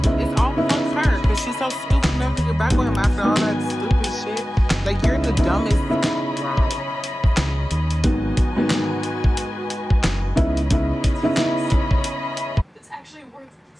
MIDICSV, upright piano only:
0, 0, Header, 1, 2, 480
1, 0, Start_track
1, 0, Tempo, 666667
1, 30, Time_signature, 4, 2, 24, 8
1, 9087, End_track
2, 0, Start_track
2, 0, Title_t, "Upright piano"
2, 0, Program_c, 0, 0
2, 35, Note_on_c, 0, 49, 104
2, 38, Note_on_c, 0, 59, 81
2, 41, Note_on_c, 0, 63, 79
2, 45, Note_on_c, 0, 64, 98
2, 381, Note_off_c, 0, 49, 0
2, 382, Note_off_c, 0, 59, 0
2, 384, Note_off_c, 0, 63, 0
2, 386, Note_off_c, 0, 64, 0
2, 405, Note_on_c, 0, 49, 93
2, 409, Note_on_c, 0, 59, 84
2, 412, Note_on_c, 0, 63, 81
2, 415, Note_on_c, 0, 64, 111
2, 497, Note_off_c, 0, 49, 0
2, 500, Note_off_c, 0, 59, 0
2, 503, Note_off_c, 0, 63, 0
2, 506, Note_off_c, 0, 64, 0
2, 507, Note_on_c, 0, 49, 90
2, 511, Note_on_c, 0, 59, 74
2, 514, Note_on_c, 0, 63, 88
2, 517, Note_on_c, 0, 64, 98
2, 1726, Note_off_c, 0, 49, 0
2, 1728, Note_off_c, 0, 59, 0
2, 1729, Note_off_c, 0, 63, 0
2, 1731, Note_off_c, 0, 64, 0
2, 1947, Note_on_c, 0, 44, 91
2, 1950, Note_on_c, 0, 51, 84
2, 1954, Note_on_c, 0, 54, 82
2, 1956, Note_on_c, 0, 59, 99
2, 2297, Note_off_c, 0, 44, 0
2, 2298, Note_off_c, 0, 51, 0
2, 2300, Note_off_c, 0, 54, 0
2, 2301, Note_off_c, 0, 59, 0
2, 2327, Note_on_c, 0, 44, 102
2, 2330, Note_on_c, 0, 51, 79
2, 2333, Note_on_c, 0, 54, 80
2, 2337, Note_on_c, 0, 59, 109
2, 2419, Note_off_c, 0, 44, 0
2, 2422, Note_off_c, 0, 51, 0
2, 2426, Note_off_c, 0, 54, 0
2, 2429, Note_off_c, 0, 59, 0
2, 2430, Note_on_c, 0, 44, 92
2, 2433, Note_on_c, 0, 51, 85
2, 2437, Note_on_c, 0, 54, 81
2, 2440, Note_on_c, 0, 59, 97
2, 3609, Note_off_c, 0, 59, 0
2, 3616, Note_on_c, 0, 49, 93
2, 3620, Note_on_c, 0, 59, 82
2, 3623, Note_on_c, 0, 63, 83
2, 3627, Note_on_c, 0, 64, 99
2, 3630, Note_off_c, 0, 44, 0
2, 3632, Note_off_c, 0, 51, 0
2, 3633, Note_off_c, 0, 54, 0
2, 3785, Note_off_c, 0, 49, 0
2, 3787, Note_off_c, 0, 59, 0
2, 3788, Note_off_c, 0, 63, 0
2, 3790, Note_off_c, 0, 64, 0
2, 3876, Note_on_c, 0, 49, 104
2, 3879, Note_on_c, 0, 59, 81
2, 3882, Note_on_c, 0, 63, 80
2, 3886, Note_on_c, 0, 64, 100
2, 4221, Note_off_c, 0, 49, 0
2, 4223, Note_off_c, 0, 59, 0
2, 4224, Note_off_c, 0, 63, 0
2, 4226, Note_off_c, 0, 64, 0
2, 4244, Note_on_c, 0, 49, 96
2, 4247, Note_on_c, 0, 59, 84
2, 4251, Note_on_c, 0, 63, 80
2, 4255, Note_on_c, 0, 64, 105
2, 4336, Note_off_c, 0, 49, 0
2, 4339, Note_off_c, 0, 59, 0
2, 4343, Note_off_c, 0, 63, 0
2, 4346, Note_off_c, 0, 64, 0
2, 4347, Note_on_c, 0, 49, 97
2, 4350, Note_on_c, 0, 59, 76
2, 4354, Note_on_c, 0, 63, 88
2, 4357, Note_on_c, 0, 64, 97
2, 5565, Note_off_c, 0, 49, 0
2, 5567, Note_off_c, 0, 59, 0
2, 5569, Note_off_c, 0, 63, 0
2, 5570, Note_off_c, 0, 64, 0
2, 5785, Note_on_c, 0, 44, 92
2, 5788, Note_on_c, 0, 51, 83
2, 5792, Note_on_c, 0, 54, 83
2, 5794, Note_on_c, 0, 59, 101
2, 6136, Note_off_c, 0, 44, 0
2, 6137, Note_off_c, 0, 51, 0
2, 6139, Note_off_c, 0, 54, 0
2, 6140, Note_off_c, 0, 59, 0
2, 6164, Note_on_c, 0, 44, 101
2, 6168, Note_on_c, 0, 51, 84
2, 6171, Note_on_c, 0, 54, 82
2, 6174, Note_on_c, 0, 59, 110
2, 6257, Note_off_c, 0, 44, 0
2, 6260, Note_off_c, 0, 51, 0
2, 6264, Note_off_c, 0, 54, 0
2, 6267, Note_off_c, 0, 59, 0
2, 6268, Note_on_c, 0, 44, 95
2, 6271, Note_on_c, 0, 51, 88
2, 6275, Note_on_c, 0, 54, 81
2, 6278, Note_on_c, 0, 59, 98
2, 7448, Note_off_c, 0, 59, 0
2, 7455, Note_on_c, 0, 49, 93
2, 7459, Note_on_c, 0, 59, 86
2, 7461, Note_on_c, 0, 63, 83
2, 7465, Note_on_c, 0, 64, 101
2, 7469, Note_off_c, 0, 44, 0
2, 7470, Note_off_c, 0, 51, 0
2, 7472, Note_off_c, 0, 54, 0
2, 7625, Note_off_c, 0, 49, 0
2, 7626, Note_off_c, 0, 59, 0
2, 7628, Note_off_c, 0, 63, 0
2, 7629, Note_off_c, 0, 64, 0
2, 7714, Note_on_c, 0, 49, 101
2, 7717, Note_on_c, 0, 59, 82
2, 7720, Note_on_c, 0, 63, 82
2, 7724, Note_on_c, 0, 64, 97
2, 8060, Note_off_c, 0, 49, 0
2, 8062, Note_off_c, 0, 59, 0
2, 8063, Note_off_c, 0, 63, 0
2, 8065, Note_off_c, 0, 64, 0
2, 8084, Note_on_c, 0, 49, 99
2, 8087, Note_on_c, 0, 59, 84
2, 8091, Note_on_c, 0, 63, 86
2, 8094, Note_on_c, 0, 64, 110
2, 8176, Note_off_c, 0, 49, 0
2, 8179, Note_off_c, 0, 59, 0
2, 8182, Note_off_c, 0, 63, 0
2, 8185, Note_off_c, 0, 64, 0
2, 8187, Note_on_c, 0, 49, 95
2, 8190, Note_on_c, 0, 59, 80
2, 8193, Note_on_c, 0, 63, 88
2, 8196, Note_on_c, 0, 64, 97
2, 9087, Note_off_c, 0, 49, 0
2, 9087, Note_off_c, 0, 59, 0
2, 9087, Note_off_c, 0, 63, 0
2, 9087, Note_off_c, 0, 64, 0
2, 9087, End_track
0, 0, End_of_file